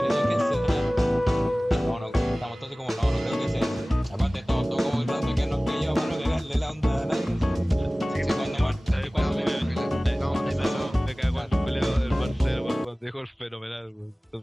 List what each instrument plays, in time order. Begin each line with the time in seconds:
Already playing: tonewheel organ C#3 E3 G3 B3
0.08 analog synth lead D5, muted clean electric guitar stroke, snare, high conga
0.24 fingered electric bass A2, muted clean electric guitar stroke, high conga
0.39 clean electric guitar B3 E4 G4 D#5, analog synth lead C#5, closed hi-hat
0.53 fingered electric bass A#1, analog synth lead B4, closed hi-hat
0.68 fingered electric bass A1, tonewheel organ C#3 E3 G3 B3, clean electric guitar B3 E4 G4, kick, snare, crash
0.97 fingered electric bass A1, tonewheel organ C#3 E3 G3 B3, clean electric guitar B3 E4 G4, kick, snare
1.26 fingered electric bass A1, tonewheel organ C#3 E3 G3 B3, clean electric guitar B3 E4 G4 C#5, kick, snare
1.71 fingered electric bass A1, tonewheel organ C#3 E3 G3 B3, clean electric guitar B3 E4 G4, kick, snare
2.14 fingered electric bass A1, tonewheel organ C#3 E3 G3 B3, clean electric guitar B3 E4 G4 C#5, kick, snare, crash
2.89 snare
3.02 fingered electric bass B1, tonewheel organ D3 F#3 A3 C#4, kick, crash, muted conga
3.09 tonewheel organ D#3
3.18 closed hi-hat
3.32 clean electric guitar B3 D#4 A4 C#5, closed hi-hat, muted conga
3.47 fingered electric bass A1, closed hi-hat
3.61 clean electric guitar B3 D#4 A4 C#5, snare, high conga
3.76 muted clean electric guitar stroke, muted fingered electric bass stroke, snare, closed hi-hat
3.90 fingered electric bass B1, clean electric guitar B3 D#4 A4 D#5, kick, closed hi-hat, muted conga
4.04 muted clean electric guitar stroke, closed hi-hat
4.19 fingered electric bass F#2, kick, closed hi-hat, muted conga, low conga
4.34 muted clean electric guitar stroke, closed hi-hat
4.49 fingered electric bass B2, tonewheel organ D#3 F#3 A3 C#4, clean electric guitar B3 D#4 A4 C#5, kick, closed hi-hat
4.64 closed hi-hat
4.79 muted clean electric guitar stroke, snare, high conga
4.93 fingered electric bass B2, muted clean electric guitar stroke, closed hi-hat, high conga
5.08 tonewheel organ D#3 F#3 A3 C#4, clean electric guitar B3 D#4 A4 C#5, closed hi-hat
5.22 fingered electric bass C2, clean electric guitar B3 D#4 A4 C#5, closed hi-hat, high conga
5.37 tonewheel organ D3 F#3 A3 C#4, kick, closed hi-hat, muted conga
5.44 tonewheel organ D#3
5.52 fingered electric bass B1, closed hi-hat
5.67 clean electric guitar B3 D#4 A4 C#5, closed hi-hat, muted conga
5.81 fingered electric bass D2, closed hi-hat
5.96 clean electric guitar B3 D#4 A4 D#5, snare, high conga
6.10 muted fingered electric bass stroke, muted clean electric guitar stroke, snare, closed hi-hat
6.25 fingered electric bass D#2, clean electric guitar B3 D#4 A4 C#5, kick, closed hi-hat, muted conga
6.39 muted clean electric guitar stroke, closed hi-hat
6.53 kick, closed hi-hat, muted conga
6.68 muted fingered electric bass stroke, muted clean electric guitar stroke
6.83 fingered electric bass B1, tonewheel organ D#3 F#3 A3 C#4, clean electric guitar B3 D#4 A4 C#5, kick, closed hi-hat, low conga
6.98 muted clean electric guitar stroke, closed hi-hat
7.12 muted clean electric guitar stroke, snare, high conga
7.27 fingered electric bass A1, muted clean electric guitar stroke, closed hi-hat, high conga
7.41 fingered electric bass F#2, tonewheel organ D#3 F#3 A3 C#4, clean electric guitar B3 D#4 A4 C#5, kick, closed hi-hat
7.55 fingered electric bass F2, muted clean electric guitar stroke, closed hi-hat, high conga
7.70 fingered electric bass E1, tonewheel organ D3 F#3 G#3 C#4, kick, closed hi-hat, muted conga
8.00 clean electric guitar G#3 D4 F#4 C#5, closed hi-hat, muted conga
8.15 fingered electric bass F#1, closed hi-hat
8.29 clean electric guitar G#3 D4 F#4 C#5, snare, high conga
8.44 muted fingered electric bass stroke, snare
8.58 fingered electric bass G#1, clean electric guitar G#3 D4 F#4 D5, kick, closed hi-hat
8.72 muted clean electric guitar stroke, closed hi-hat
8.86 fingered electric bass F#2, kick, closed hi-hat, muted conga, low conga
9.02 muted clean electric guitar stroke, closed hi-hat
9.17 fingered electric bass E2, tonewheel organ D3 F#3 G#3 C#4, clean electric guitar G#3 D4 F#4 C#5, kick, closed hi-hat
9.32 muted clean electric guitar stroke, closed hi-hat
9.47 muted clean electric guitar stroke, snare, high conga
9.61 fingered electric bass E2, muted clean electric guitar stroke, high conga
9.76 tonewheel organ D3 F#3 G#3 C#4, clean electric guitar G#3 D4 F#4 C#5, closed hi-hat
9.91 fingered electric bass F1, clean electric guitar G#3 D4 F#4 C#5, closed hi-hat, high conga
10.05 tonewheel organ D3 F#3 G#3 C#4, kick, closed hi-hat, muted conga
10.20 fingered electric bass E1, closed hi-hat
10.34 clean electric guitar G#3 D4 F#4 C#5, closed hi-hat, muted conga
10.50 fingered electric bass F#1, closed hi-hat
10.63 clean electric guitar G#3 D4 F#4 D5, snare, high conga
10.79 muted clean electric guitar stroke, muted fingered electric bass stroke, snare, closed hi-hat
10.93 fingered electric bass G#1, clean electric guitar G#3 D4 F#4 C#5, kick, closed hi-hat, muted conga
11.08 muted clean electric guitar stroke, closed hi-hat
11.22 fingered electric bass E2, kick, closed hi-hat, muted conga
11.38 muted clean electric guitar stroke, closed hi-hat
11.52 fingered electric bass E2, tonewheel organ D3 F#3 G#3 C#4, clean electric guitar G#3 D4 F#4 C#5, kick, closed hi-hat, low conga
11.67 fingered electric bass D2, muted clean electric guitar stroke, closed hi-hat
11.81 fingered electric bass B1, muted clean electric guitar stroke, snare, high conga
11.96 muted clean electric guitar stroke, kick, closed hi-hat, high conga
12.10 fingered electric bass C#2, tonewheel organ D3 F#3 G#3 C#4, clean electric guitar G#3 D4 F#4 C#5, kick, open hi-hat
12.25 fingered electric bass C2, muted clean electric guitar stroke, closed hi-hat
12.40 fingered electric bass B1, tonewheel organ C#3 F#3 A3 C#4, kick, closed hi-hat, tambourine, muted conga
12.47 tonewheel organ D#3
12.69 clean electric guitar B3 D#4 A4 C#5, closed hi-hat, tambourine, muted conga